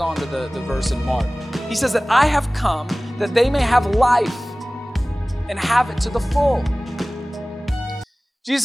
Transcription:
Already playing: E2 D#3 E3 A#4
0.03 D#5 D#6
0.17 D#3, snare, clap, closed hi-hat
0.53 F#3 D#5 D#6, shaker
0.71 G#1
0.86 C#2 A#3, kick, closed hi-hat
1.20 kick, closed hi-hat, shaker
1.40 snare
1.54 G#4 E5 E6, snare, clap, closed hi-hat
1.88 D#5, shaker
2.22 G#1 G#2 D#3 B3 F#4, kick, closed hi-hat
2.56 shaker
2.90 A#3, snare, clap, closed hi-hat
3.25 B3, shaker
3.44 G#1
3.59 D#2 G#4, kick, closed hi-hat
3.93 kick, snare, shaker
4.27 A#5, snare, clap, closed hi-hat
4.61 B5, shaker
4.95 F#1 E2 E3 D#4 G#4, kick, closed hi-hat
5.29 shaker
5.63 D#3, snare, clap, closed hi-hat
5.98 F#3, kick, shaker
6.16 G#1
6.31 C#2 A#3, kick, closed hi-hat
6.66 kick, shaker
6.85 snare
6.99 G#4, snare, clap, closed hi-hat
7.33 D#5, shaker
7.68 G#2 F#3 D#4 A#4 F#5 F#6, kick, closed hi-hat

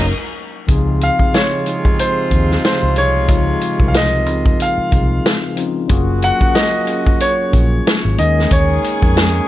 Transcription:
Already playing: F#1 A#3 C#4 D#4 A#4 D#5 D#6
0.67 C#2 C3 C#3 F3 G#3 C4 D#4 F4 G#4, kick, closed hi-hat
1.01 F5, closed hi-hat
1.19 C#3 F3 C4 D#4 G#4, kick
1.34 C#5, snare, closed hi-hat
1.65 C#3 F3 G#3 D#4 G#4, closed hi-hat
1.85 kick
1.99 C5, closed hi-hat
2.29 D#2 C#3 F3 C4 D#4 G#4, kick, closed hi-hat
2.51 snare
2.65 C5, snare, closed hi-hat
2.83 C#2
2.96 C2 C#5, closed hi-hat
3.27 C#2 C#3 F3 G#3 D#4 F4, kick, closed hi-hat
3.61 closed hi-hat
3.79 C2 F3 C4 D#4 F4 A#4, kick
3.88 F5
3.94 D#5, snare, closed hi-hat
4.25 C#2 C#3 F3 C4 D#4 F4, closed hi-hat
4.46 kick
4.60 F5, closed hi-hat
4.78 muted fingered electric bass stroke
4.91 C2 F3 C4 D#4 F4 G#4, kick, closed hi-hat
5.26 snare, closed hi-hat
5.55 F3 C4 C#4 D#4 F4, closed hi-hat
5.88 F#1 C#3 F#3 A#3 C#4 F4 F#4 G#4, kick, closed hi-hat
6.22 F#5, closed hi-hat
6.39 F#3 A#3 C#4 F4 G#4, kick
6.55 D#5, snare, closed hi-hat
6.85 F#3 A#3 C#4 F4 G#4, closed hi-hat
7.07 kick
7.20 C#5, closed hi-hat
7.50 A#1 F#3 A#3 C#4 F4 G#4, kick, closed hi-hat
7.87 snare, closed hi-hat
8.05 G#1
8.17 D#2 D#3 G#3 A#3 C#4 D#4 G#4 A#4 D#5, closed hi-hat
8.39 snare
8.51 D#2 C#5, kick, closed hi-hat
8.84 closed hi-hat
9.01 F2 G#3 A#3 C#4 D#4 A#4, kick
9.17 snare, closed hi-hat

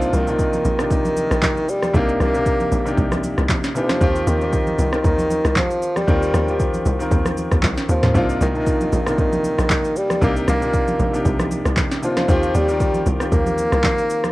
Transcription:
Already playing: C2 C3 F3 A#3 D4 D#4 F4
0.02 shaker
0.13 C2 D#3, high conga, shaker
0.27 C3 A#3 D4 D#4 F4, shaker
0.39 kick, shaker
0.53 high conga, shaker
0.65 A#1, low conga, shaker
0.78 C3 A#3 D4 D#4 G4, cross-stick, shaker
0.91 C2 D#3, kick, low conga, shaker
1.05 high conga, shaker
1.16 high conga, shaker
1.31 A#1, cross-stick, shaker
1.42 kick, clap, high conga, low conga, shaker
1.57 high conga, shaker
1.69 G3, shaker
1.82 cross-stick, high conga, shaker
1.93 C2 C3 A#3 D4 D#4 G4, kick, low conga, shaker
2.09 shaker
2.20 C2 A#3, cross-stick, high conga, shaker
2.34 C3 A#3 D4 D#4 G4, shaker
2.46 kick, shaker
2.60 high conga, shaker
2.72 A#1, low conga, shaker
2.85 C3 A#3 D4 D#4 G4, shaker
2.97 C2, kick, low conga, shaker
3.12 cross-stick, high conga, shaker
3.23 high conga, shaker
3.38 C2, cross-stick, shaker
3.49 kick, clap, high conga, low conga, shaker
3.64 snare, high conga, shaker
3.75 C3 F3 A#3 D4 D#4 G4, shaker
3.89 cross-stick, snare, high conga, shaker
4.00 D#2 D#3 C4 F4 G4, kick, low conga, shaker
4.15 shaker
4.27 D#2 D#3, high conga, shaker
4.41 D#3 C4 F4 G4, shaker
4.53 kick, shaker
4.67 high conga, shaker
4.79 C2, low conga, shaker
4.92 D#3 C4 F4 A#4, cross-stick, shaker
5.04 D#2 D#3, kick, low conga, shaker
5.19 high conga, shaker
5.30 high conga, shaker
5.45 C2, cross-stick, shaker
5.56 F3, kick, clap, high conga, low conga, shaker
5.71 high conga, shaker
5.82 shaker
5.96 G3, cross-stick, high conga, shaker
6.07 D#2 D#3 C4 F4 A#4, kick, low conga, shaker
6.22 shaker
6.34 D#2, cross-stick, high conga, shaker
6.47 D#3 C4 F4 G4, shaker
6.60 kick, shaker
6.74 high conga, shaker
6.86 C2, low conga, shaker
6.99 D#3 C4 F4 A#4, shaker
7.11 D#2, kick, low conga, shaker
7.25 cross-stick, high conga, shaker
7.37 high conga, shaker
7.52 D#2, kick, cross-stick, shaker
7.63 C2, kick, clap, high conga, low conga, shaker
7.77 snare, high conga, shaker
7.88 D#2 D#3 F3 C4 F4 A#4, shaker
8.03 D#2, cross-stick, snare, mid tom, high conga, shaker
8.14 C2 C3 F3 A#3 D4 D#4 F4, kick, low conga, shaker
8.29 shaker
8.41 C2 D#3, high conga, shaker
8.54 C3 A#3 D4 D#4 F4, shaker
8.67 kick, shaker
8.81 high conga, shaker
8.93 A#1, low conga, shaker
9.06 C3 A#3 D4 D#4 F4, cross-stick, shaker
9.18 C2 D#3, kick, low conga, shaker
9.32 high conga, shaker
9.44 high conga, shaker
9.59 A#1, cross-stick, shaker
9.70 kick, clap, high conga, low conga, shaker
9.84 high conga, shaker
9.96 G3, shaker
10.10 cross-stick, high conga, shaker
10.21 C2 C3 A#3 D4 D#4 G4, kick, low conga, shaker
10.36 shaker
10.48 C2 A#3, cross-stick, high conga, shaker
10.61 C3 A#3 D4 D#4 F4, shaker
10.73 kick, shaker
10.88 high conga, shaker
10.99 A#1, low conga, shaker
11.13 C3 A#3 D4 D#4 G4, shaker
11.25 C2, kick, low conga, shaker
11.39 cross-stick, high conga, shaker
11.51 high conga, shaker
11.65 C2, cross-stick, shaker
11.77 kick, clap, high conga, low conga, shaker
11.91 snare, high conga, shaker
12.02 C3 F3 A#3 D4 D#4 F4, shaker
12.17 cross-stick, snare, high conga, shaker
12.28 D#2 D#3 C4 F4 G4, kick, low conga, shaker
12.43 shaker
12.55 D#2 G3, high conga, shaker
12.68 D#3 C4 F4 A#4, shaker
12.80 kick, shaker
12.94 high conga, shaker
13.06 C2, low conga, shaker
13.20 D#3 C4 F4 G4, cross-stick, shaker
13.32 D#2 A#3, kick, low conga, shaker
13.46 high conga, shaker
13.58 high conga, shaker
13.72 C2, cross-stick, shaker
13.84 kick, clap, high conga, low conga, shaker
13.98 high conga, shaker
14.10 shaker
14.24 cross-stick, high conga, shaker

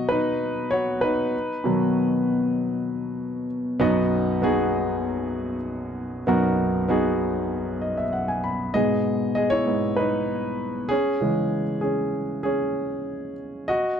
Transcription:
Already playing: B2 D#3 F#3 F#4 C#5 D#5
0.09 D#4 B4
0.71 F#4 C#5
1.01 D#4 B4
1.64 B2 D#3 F#3
3.80 B1 F#2 B3 D#4 F#4 D#5
4.42 B3 D#4 F#4 G#4
6.27 B1 F#2 B3 D#4 F#4 A#4
6.88 B3 D#4 F#4 G#4
7.82 D#5
7.98 E5
8.13 F#5
8.28 G#5
8.44 B5
8.74 G#2 B2 B3 G#4 D#5
9.35 G#4 D#5
9.50 E4 C#5
9.66 G#2 B3 D#4
9.96 D#4 B4
10.89 C#4 G#4
11.20 C#3 E3 G#3
11.81 C#4 G#4
12.43 C#4 G#4
13.68 F#4 D#5

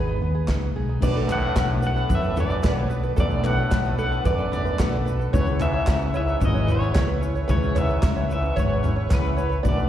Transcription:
Already playing: G#1 G#2 D#3 G#3 B3 D#4 G#4 B4
0.08 D#4
0.20 D#2 G#3 B3 D#4 G#4
0.35 G#4
0.47 C#2 G#3 B3 D#4 G#4, kick, snare, clap
0.62 B3
0.74 B1 G#3 B3 D#4 G#4
0.89 D#4
1.00 B1 F#2 B2 F#3 A3 B3 D4 F#4 B4 D5 A5 D6, kick, floor tom, crash, shaker
1.16 A4, shaker
1.28 A2 A3 B3 D4 F#4 B4, clap, floor tom, shaker
1.32 F#5
1.42 B4
1.54 B1 B2 F#3 A3 D4 F#4 B4, kick, snare, clap, shaker
1.81 A3 D4 F#4 B4, shaker
1.85 A2 F#5
1.96 A4, shaker
2.08 F#2 A3 B3 D4 F#4 B4, kick, floor tom, shaker
2.12 A2 E5
2.22 B4, shaker
2.35 F#2 A3 D4 F#4 A4 B4, floor tom, shaker
2.40 D5
2.50 B3, shaker
2.63 B1 B2 F#3 A3 D4 F#4 B4, kick, snare, clap, shaker
2.73 F2 A4 C#5
2.89 A3 B3 D4 F#4 B4, shaker
3.03 B4, shaker
3.16 B1 F#2 B2 F#3 A3 B3 D4 F#4 A4 B4 D5, kick, floor tom, shaker
3.20 D5
3.30 B3, shaker
3.43 A2 A3 D4 F#4 B4 F#5, clap, floor tom, shaker
3.56 A4
3.71 B1 B2 F#3 A3 B3 D4 F#4 B4, kick, snare, clap, shaker
3.85 B4, shaker
3.98 A2 A3 D4 F#4 A4 B4 F#5, shaker
4.12 B3, shaker
4.24 F#2 A3 D4 F#4 B4 D5, kick, floor tom, shaker
4.38 A4, shaker
4.51 F#2 B3 D4 F#4 B4 D5, floor tom, shaker
4.55 A3
4.65 B4, shaker
4.79 B1 B2 F#3 A3 D4 F#4 A4 B4, kick, snare, clap, shaker
4.92 B3
5.06 A3 D4 F#4 B4, shaker
5.19 A4, shaker
5.32 C#2 E2 C#3 G#3 B3 C#4 E4 B4 C#5 E5 C#6, kick, floor tom, shaker
5.47 B4, shaker
5.60 G#2 B3 C#4 E4 B4 E5, clap, floor tom, shaker
5.74 C#5
5.87 C#2 C#3 G#3 B3 E4 B4, kick, snare, clap, shaker
6.01 shaker
6.14 G#2 B3 E4 B4 C#5 E5, shaker
6.28 B4, shaker
6.40 G#1 G#2 G#3 B3 C#4 E4 B4, kick, floor tom, shaker
6.45 D#5
6.54 C#5, shaker
6.67 E2 B3 E4 B4, floor tom, shaker
6.72 C#5
6.80 C#4, shaker
6.94 C#2 C#3 G#3 B3 E4 B4 C#5, kick, snare, clap, shaker
7.08 B4
7.21 C#4 E4 B4, shaker
7.25 B3
7.35 C#5, shaker
7.47 C#2 E2 C#3 G#3 B3 C#4 E4 B4 C#5, kick, floor tom, shaker
7.62 C#4, shaker
7.75 G#2 B3 E4 B4 C#5 E5, clap, floor tom, shaker
7.89 B4, shaker
8.03 C#2 C#3 G#3 B3 C#4 E4 B4, kick, snare, clap, shaker
8.16 C#5, shaker
8.29 G#2 B3 E4 B4 E5, shaker
8.43 C#4, shaker
8.56 G#1 E2 G#3 B3 E4 B4 C#5, kick, floor tom, shaker
8.69 B4
8.83 B3 C#4 E4 B4, floor tom, shaker
8.96 C#5
9.09 C#2 C#3 G#3 B3 E4 B4, kick, snare, clap, shaker
9.14 E2 B4
9.23 C#4, shaker
9.37 B3 E4 B4 C#5, shaker
9.49 B4, shaker
9.63 B1 B2 F#3 A3 B3 D4 F#4 B4 D5 A5 D6, kick, floor tom, shaker
9.67 F#2 B4 D5
9.77 B4, shaker

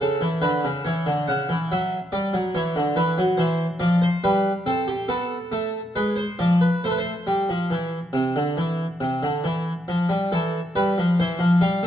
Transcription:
0.00 C#3 A4
0.21 E3
0.42 D3 B4
0.64 C#3
0.85 E3 C#5
1.06 D3
1.28 C#3 F#5
1.49 E3
1.72 F#3 E5
2.12 G3 D5
2.34 F#3
2.55 E3 C#5
2.76 D3
2.96 E3 B4
3.18 F#3
3.37 E3 C5
3.80 F3 D5
4.02 C5
4.24 G3 B4
4.66 C4 A4
4.88 G4
5.08 B3 A4
5.52 A3
5.96 G#3 B4
6.16 C5
6.39 F3 D5
6.61 B4
6.84 A3 C5
6.91 B4
6.98 C5
7.27 G3
7.49 F3
7.71 E3
8.13 C3
8.36 D3
8.57 E3
9.01 C3
9.23 D3
9.44 E3
9.88 F3
10.09 G3
10.32 E3 A4
10.76 G3 B4
10.98 F3
11.20 E3 C5
11.39 F3
11.61 G3 F5
11.83 A3

